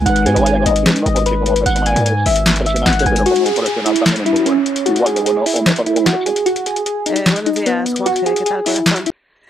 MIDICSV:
0, 0, Header, 1, 6, 480
1, 0, Start_track
1, 0, Tempo, 400000
1, 72, Time_signature, 4, 2, 24, 8
1, 10924, End_track
2, 0, Start_track
2, 0, Title_t, "Synth keys"
2, 0, Program_c, 0, 88
2, 69, Note_on_c, 0, 78, 108
2, 285, Note_off_c, 0, 78, 0
2, 314, Note_on_c, 0, 80, 88
2, 528, Note_off_c, 0, 80, 0
2, 549, Note_on_c, 0, 80, 85
2, 765, Note_off_c, 0, 80, 0
2, 792, Note_on_c, 0, 75, 72
2, 1007, Note_off_c, 0, 75, 0
2, 1274, Note_on_c, 0, 75, 84
2, 1488, Note_off_c, 0, 75, 0
2, 1514, Note_on_c, 0, 71, 89
2, 1964, Note_off_c, 0, 71, 0
2, 1992, Note_on_c, 0, 78, 112
2, 2206, Note_off_c, 0, 78, 0
2, 2235, Note_on_c, 0, 80, 84
2, 2448, Note_off_c, 0, 80, 0
2, 2469, Note_on_c, 0, 80, 83
2, 2685, Note_off_c, 0, 80, 0
2, 2715, Note_on_c, 0, 76, 88
2, 2928, Note_off_c, 0, 76, 0
2, 3197, Note_on_c, 0, 76, 73
2, 3409, Note_off_c, 0, 76, 0
2, 3432, Note_on_c, 0, 78, 98
2, 3647, Note_off_c, 0, 78, 0
2, 3676, Note_on_c, 0, 80, 88
2, 3889, Note_off_c, 0, 80, 0
2, 3912, Note_on_c, 0, 66, 107
2, 4126, Note_off_c, 0, 66, 0
2, 4147, Note_on_c, 0, 68, 81
2, 4364, Note_off_c, 0, 68, 0
2, 4391, Note_on_c, 0, 68, 84
2, 4606, Note_off_c, 0, 68, 0
2, 4632, Note_on_c, 0, 64, 75
2, 4847, Note_off_c, 0, 64, 0
2, 5111, Note_on_c, 0, 64, 84
2, 5326, Note_off_c, 0, 64, 0
2, 5352, Note_on_c, 0, 61, 86
2, 5803, Note_off_c, 0, 61, 0
2, 5829, Note_on_c, 0, 66, 98
2, 6045, Note_off_c, 0, 66, 0
2, 6071, Note_on_c, 0, 68, 82
2, 6286, Note_off_c, 0, 68, 0
2, 6315, Note_on_c, 0, 68, 77
2, 6528, Note_off_c, 0, 68, 0
2, 6553, Note_on_c, 0, 64, 82
2, 6767, Note_off_c, 0, 64, 0
2, 7038, Note_on_c, 0, 64, 81
2, 7250, Note_off_c, 0, 64, 0
2, 7276, Note_on_c, 0, 66, 94
2, 7488, Note_off_c, 0, 66, 0
2, 7511, Note_on_c, 0, 68, 77
2, 7726, Note_off_c, 0, 68, 0
2, 7752, Note_on_c, 0, 66, 104
2, 7967, Note_off_c, 0, 66, 0
2, 7997, Note_on_c, 0, 68, 82
2, 8209, Note_off_c, 0, 68, 0
2, 8232, Note_on_c, 0, 68, 83
2, 8446, Note_off_c, 0, 68, 0
2, 8472, Note_on_c, 0, 63, 67
2, 8686, Note_off_c, 0, 63, 0
2, 8956, Note_on_c, 0, 63, 83
2, 9169, Note_off_c, 0, 63, 0
2, 9194, Note_on_c, 0, 59, 86
2, 9644, Note_off_c, 0, 59, 0
2, 9672, Note_on_c, 0, 66, 105
2, 9886, Note_off_c, 0, 66, 0
2, 9914, Note_on_c, 0, 68, 81
2, 10128, Note_off_c, 0, 68, 0
2, 10147, Note_on_c, 0, 68, 84
2, 10364, Note_off_c, 0, 68, 0
2, 10394, Note_on_c, 0, 64, 86
2, 10607, Note_off_c, 0, 64, 0
2, 10878, Note_on_c, 0, 64, 74
2, 10924, Note_off_c, 0, 64, 0
2, 10924, End_track
3, 0, Start_track
3, 0, Title_t, "Tine electric piano"
3, 0, Program_c, 1, 4
3, 0, Control_c, 1, 64, 127
3, 24, Note_on_c, 1, 56, 67
3, 69, Note_on_c, 1, 63, 62
3, 86, Control_c, 1, 64, 0
3, 114, Note_on_c, 1, 71, 70
3, 325, Control_c, 1, 64, 127
3, 3600, Note_off_c, 1, 56, 0
3, 3623, Note_off_c, 1, 63, 0
3, 3645, Note_off_c, 1, 71, 0
3, 3648, Note_on_c, 1, 56, 50
3, 3671, Note_on_c, 1, 63, 43
3, 3693, Note_on_c, 1, 71, 56
3, 3900, Note_off_c, 1, 56, 0
3, 3912, Note_off_c, 1, 63, 0
3, 3923, Note_off_c, 1, 71, 0
3, 3927, Control_c, 1, 64, 0
3, 4105, Control_c, 1, 64, 127
3, 7766, Control_c, 1, 64, 0
3, 10924, End_track
4, 0, Start_track
4, 0, Title_t, "808-style bass"
4, 0, Program_c, 2, 38
4, 72, Note_on_c, 2, 32, 107
4, 311, Note_on_c, 2, 44, 101
4, 329, Note_off_c, 2, 32, 0
4, 426, Note_off_c, 2, 44, 0
4, 431, Note_on_c, 2, 32, 101
4, 777, Note_off_c, 2, 32, 0
4, 791, Note_on_c, 2, 32, 106
4, 1022, Note_off_c, 2, 32, 0
4, 1271, Note_on_c, 2, 32, 107
4, 1963, Note_off_c, 2, 32, 0
4, 1992, Note_on_c, 2, 32, 113
4, 2338, Note_off_c, 2, 32, 0
4, 2351, Note_on_c, 2, 44, 98
4, 2697, Note_off_c, 2, 44, 0
4, 2712, Note_on_c, 2, 32, 104
4, 3403, Note_off_c, 2, 32, 0
4, 3432, Note_on_c, 2, 32, 104
4, 3663, Note_off_c, 2, 32, 0
4, 3672, Note_on_c, 2, 32, 103
4, 3903, Note_off_c, 2, 32, 0
4, 10924, End_track
5, 0, Start_track
5, 0, Title_t, "Downlifter"
5, 0, Program_c, 3, 103
5, 3912, Note_on_c, 3, 60, 89
5, 7752, Note_off_c, 3, 60, 0
5, 10924, End_track
6, 0, Start_track
6, 0, Title_t, "Drums"
6, 73, Note_on_c, 9, 42, 70
6, 190, Note_off_c, 9, 42, 0
6, 190, Note_on_c, 9, 42, 59
6, 310, Note_off_c, 9, 42, 0
6, 313, Note_on_c, 9, 42, 66
6, 433, Note_off_c, 9, 42, 0
6, 435, Note_on_c, 9, 42, 60
6, 554, Note_off_c, 9, 42, 0
6, 554, Note_on_c, 9, 42, 75
6, 674, Note_off_c, 9, 42, 0
6, 792, Note_on_c, 9, 42, 89
6, 910, Note_off_c, 9, 42, 0
6, 910, Note_on_c, 9, 42, 74
6, 1030, Note_off_c, 9, 42, 0
6, 1031, Note_on_c, 9, 38, 118
6, 1031, Note_on_c, 9, 42, 83
6, 1151, Note_off_c, 9, 38, 0
6, 1151, Note_off_c, 9, 42, 0
6, 1151, Note_on_c, 9, 42, 54
6, 1271, Note_off_c, 9, 42, 0
6, 1274, Note_on_c, 9, 42, 58
6, 1392, Note_off_c, 9, 42, 0
6, 1392, Note_on_c, 9, 42, 63
6, 1512, Note_off_c, 9, 42, 0
6, 1512, Note_on_c, 9, 42, 67
6, 1632, Note_off_c, 9, 42, 0
6, 1752, Note_on_c, 9, 42, 64
6, 1872, Note_off_c, 9, 42, 0
6, 1872, Note_on_c, 9, 42, 62
6, 1992, Note_off_c, 9, 42, 0
6, 1992, Note_on_c, 9, 42, 70
6, 2110, Note_off_c, 9, 42, 0
6, 2110, Note_on_c, 9, 42, 57
6, 2230, Note_off_c, 9, 42, 0
6, 2232, Note_on_c, 9, 42, 66
6, 2352, Note_off_c, 9, 42, 0
6, 2354, Note_on_c, 9, 42, 57
6, 2472, Note_off_c, 9, 42, 0
6, 2472, Note_on_c, 9, 42, 76
6, 2592, Note_off_c, 9, 42, 0
6, 2711, Note_on_c, 9, 46, 85
6, 2828, Note_on_c, 9, 42, 76
6, 2831, Note_off_c, 9, 46, 0
6, 2948, Note_off_c, 9, 42, 0
6, 2951, Note_on_c, 9, 38, 116
6, 2951, Note_on_c, 9, 42, 81
6, 3071, Note_off_c, 9, 38, 0
6, 3071, Note_off_c, 9, 42, 0
6, 3071, Note_on_c, 9, 42, 55
6, 3191, Note_off_c, 9, 42, 0
6, 3194, Note_on_c, 9, 42, 56
6, 3312, Note_off_c, 9, 42, 0
6, 3312, Note_on_c, 9, 42, 62
6, 3432, Note_off_c, 9, 42, 0
6, 3432, Note_on_c, 9, 38, 78
6, 3432, Note_on_c, 9, 42, 59
6, 3513, Note_off_c, 9, 42, 0
6, 3513, Note_on_c, 9, 42, 61
6, 3552, Note_off_c, 9, 38, 0
6, 3592, Note_off_c, 9, 42, 0
6, 3592, Note_on_c, 9, 42, 64
6, 3672, Note_off_c, 9, 42, 0
6, 3672, Note_on_c, 9, 42, 46
6, 3792, Note_off_c, 9, 42, 0
6, 3792, Note_on_c, 9, 42, 72
6, 3912, Note_off_c, 9, 42, 0
6, 3912, Note_on_c, 9, 42, 68
6, 4030, Note_off_c, 9, 42, 0
6, 4030, Note_on_c, 9, 42, 56
6, 4150, Note_off_c, 9, 42, 0
6, 4152, Note_on_c, 9, 42, 64
6, 4272, Note_off_c, 9, 42, 0
6, 4274, Note_on_c, 9, 42, 56
6, 4392, Note_off_c, 9, 42, 0
6, 4392, Note_on_c, 9, 42, 74
6, 4512, Note_off_c, 9, 42, 0
6, 4630, Note_on_c, 9, 42, 84
6, 4749, Note_off_c, 9, 42, 0
6, 4749, Note_on_c, 9, 42, 74
6, 4869, Note_off_c, 9, 42, 0
6, 4871, Note_on_c, 9, 38, 110
6, 4871, Note_on_c, 9, 42, 81
6, 4991, Note_off_c, 9, 38, 0
6, 4991, Note_off_c, 9, 42, 0
6, 4991, Note_on_c, 9, 42, 52
6, 5111, Note_off_c, 9, 42, 0
6, 5114, Note_on_c, 9, 42, 53
6, 5232, Note_off_c, 9, 42, 0
6, 5232, Note_on_c, 9, 42, 61
6, 5352, Note_off_c, 9, 42, 0
6, 5353, Note_on_c, 9, 42, 68
6, 5473, Note_off_c, 9, 42, 0
6, 5592, Note_on_c, 9, 42, 62
6, 5712, Note_off_c, 9, 42, 0
6, 5712, Note_on_c, 9, 42, 58
6, 5832, Note_off_c, 9, 42, 0
6, 5833, Note_on_c, 9, 42, 68
6, 5951, Note_off_c, 9, 42, 0
6, 5951, Note_on_c, 9, 42, 55
6, 6071, Note_off_c, 9, 42, 0
6, 6074, Note_on_c, 9, 42, 64
6, 6194, Note_off_c, 9, 42, 0
6, 6196, Note_on_c, 9, 42, 58
6, 6314, Note_off_c, 9, 42, 0
6, 6314, Note_on_c, 9, 42, 74
6, 6434, Note_off_c, 9, 42, 0
6, 6553, Note_on_c, 9, 46, 82
6, 6672, Note_on_c, 9, 42, 73
6, 6673, Note_off_c, 9, 46, 0
6, 6792, Note_off_c, 9, 42, 0
6, 6793, Note_on_c, 9, 38, 110
6, 6793, Note_on_c, 9, 42, 78
6, 6913, Note_off_c, 9, 38, 0
6, 6913, Note_off_c, 9, 42, 0
6, 6913, Note_on_c, 9, 42, 52
6, 7033, Note_off_c, 9, 42, 0
6, 7036, Note_on_c, 9, 42, 54
6, 7154, Note_off_c, 9, 42, 0
6, 7154, Note_on_c, 9, 42, 60
6, 7274, Note_off_c, 9, 42, 0
6, 7274, Note_on_c, 9, 38, 77
6, 7274, Note_on_c, 9, 42, 67
6, 7394, Note_off_c, 9, 38, 0
6, 7394, Note_off_c, 9, 42, 0
6, 7514, Note_on_c, 9, 42, 63
6, 7634, Note_off_c, 9, 42, 0
6, 7634, Note_on_c, 9, 42, 60
6, 7753, Note_off_c, 9, 42, 0
6, 7753, Note_on_c, 9, 42, 67
6, 7872, Note_off_c, 9, 42, 0
6, 7872, Note_on_c, 9, 42, 54
6, 7992, Note_off_c, 9, 42, 0
6, 7994, Note_on_c, 9, 42, 63
6, 8114, Note_off_c, 9, 42, 0
6, 8115, Note_on_c, 9, 42, 57
6, 8234, Note_off_c, 9, 42, 0
6, 8234, Note_on_c, 9, 42, 72
6, 8354, Note_off_c, 9, 42, 0
6, 8473, Note_on_c, 9, 42, 80
6, 8590, Note_off_c, 9, 42, 0
6, 8590, Note_on_c, 9, 42, 77
6, 8710, Note_off_c, 9, 42, 0
6, 8712, Note_on_c, 9, 38, 109
6, 8712, Note_on_c, 9, 42, 82
6, 8832, Note_off_c, 9, 38, 0
6, 8832, Note_off_c, 9, 42, 0
6, 8833, Note_on_c, 9, 42, 53
6, 8953, Note_off_c, 9, 42, 0
6, 8955, Note_on_c, 9, 42, 56
6, 9073, Note_off_c, 9, 42, 0
6, 9073, Note_on_c, 9, 42, 63
6, 9193, Note_off_c, 9, 42, 0
6, 9193, Note_on_c, 9, 42, 69
6, 9313, Note_off_c, 9, 42, 0
6, 9433, Note_on_c, 9, 42, 60
6, 9552, Note_off_c, 9, 42, 0
6, 9552, Note_on_c, 9, 42, 59
6, 9672, Note_off_c, 9, 42, 0
6, 9672, Note_on_c, 9, 42, 68
6, 9791, Note_off_c, 9, 42, 0
6, 9791, Note_on_c, 9, 42, 55
6, 9911, Note_off_c, 9, 42, 0
6, 9914, Note_on_c, 9, 42, 62
6, 10034, Note_off_c, 9, 42, 0
6, 10035, Note_on_c, 9, 42, 57
6, 10154, Note_off_c, 9, 42, 0
6, 10154, Note_on_c, 9, 42, 73
6, 10274, Note_off_c, 9, 42, 0
6, 10392, Note_on_c, 9, 46, 85
6, 10511, Note_on_c, 9, 42, 73
6, 10512, Note_off_c, 9, 46, 0
6, 10631, Note_off_c, 9, 42, 0
6, 10632, Note_on_c, 9, 38, 115
6, 10632, Note_on_c, 9, 42, 82
6, 10752, Note_off_c, 9, 38, 0
6, 10752, Note_off_c, 9, 42, 0
6, 10752, Note_on_c, 9, 42, 54
6, 10872, Note_off_c, 9, 42, 0
6, 10874, Note_on_c, 9, 42, 54
6, 10924, Note_off_c, 9, 42, 0
6, 10924, End_track
0, 0, End_of_file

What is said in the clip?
que lo vaya conociendo porque como persona es impresionante, pero como profesional también es muy bueno, igual de bueno o mejor que como persona. Eh, buenos días, Juanje, ¿qué tal, corazón?